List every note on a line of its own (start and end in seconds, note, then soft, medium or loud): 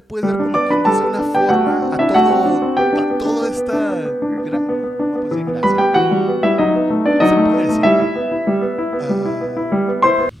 0.23 0.39 G3 medium
0.39 0.57 D4 soft
0.54 0.73 B3 soft
0.54 0.70 D5 medium
0.54 0.71 D6 medium
0.70 0.88 D4 soft
0.70 0.87 B4 soft
0.70 0.88 B5 medium
0.85 1.03 G3 soft
0.85 1.32 A4 soft
0.85 1.31 A5 medium
1.03 1.20 B3 soft
1.19 1.36 D4 soft
1.35 1.51 B3 soft
1.35 1.51 G4 soft
1.35 1.51 G5 medium
1.49 1.67 A3 soft
1.49 1.96 F#4 soft
1.49 1.98 F#5 medium
1.67 1.84 D4 soft
1.82 2.00 C4 soft
1.99 2.17 D4 soft
1.99 2.15 E4 soft
1.99 2.15 E5 medium
2.14 2.31 A3 soft
2.14 2.75 F#4 medium
2.14 2.75 F#5 medium
2.30 2.48 C4 soft
2.45 2.63 D4 soft
2.62 2.79 C4 soft
2.77 2.94 B3 soft
2.77 4.96 G4 soft
2.77 5.00 G5 medium
2.93 3.11 D4 soft
3.10 3.27 B3 soft
3.25 3.43 D4 soft
3.41 3.56 B3 soft
3.57 3.75 B3 soft
3.73 3.91 D4 soft
3.89 4.04 B3 soft
4.05 4.21 B3 soft
4.22 4.39 D4 soft
4.37 4.54 B3 soft
4.53 4.70 D4 soft
4.69 4.82 B3 medium
4.84 5.01 B3 soft
4.99 5.17 D4 soft
5.15 5.32 B3 soft
5.31 5.47 E3 soft
5.47 5.65 B3 soft
5.63 5.81 G3 soft
5.63 5.79 B4 medium
5.63 5.80 B5 medium
5.78 5.96 B3 soft
5.78 5.95 G4 soft
5.78 5.95 G5 medium
5.94 6.11 E3 soft
5.94 6.40 F#4 medium
5.94 6.43 F#5 medium
6.11 6.28 G3 soft
6.28 6.45 B3 soft
6.43 6.59 G3 soft
6.43 6.59 E4 medium
6.43 6.59 E5 medium
6.58 6.75 F#3 soft
6.58 7.03 D#4 soft
6.58 6.87 D#5 medium
6.75 6.92 B3 soft
6.90 7.07 A3 soft
7.06 7.23 B3 soft
7.06 7.21 D4 soft
7.06 7.22 D5 medium
7.20 7.37 F#3 medium
7.20 7.81 D#4 medium
7.20 7.84 D#5 medium
7.37 7.54 A3 soft
7.52 7.69 B3 soft
7.69 7.85 A3 soft
7.83 8.00 G3 medium
7.83 7.98 E4 medium
7.83 10.01 E5 medium
8.00 8.17 E4 soft
8.16 8.32 B3 soft
8.32 8.48 E4 soft
8.47 8.63 G3 soft
8.61 8.79 B3 soft
8.78 8.95 E4 soft
8.93 9.10 B3 soft
9.09 9.25 G3 soft
9.25 9.42 E4 soft
9.41 9.58 B3 soft
9.57 9.74 E4 soft
9.72 9.88 G3 medium
9.88 10.06 B3 soft
10.02 10.22 E4 soft
10.02 10.29 C5 medium
10.02 10.29 C6 medium
10.19 10.29 B3 soft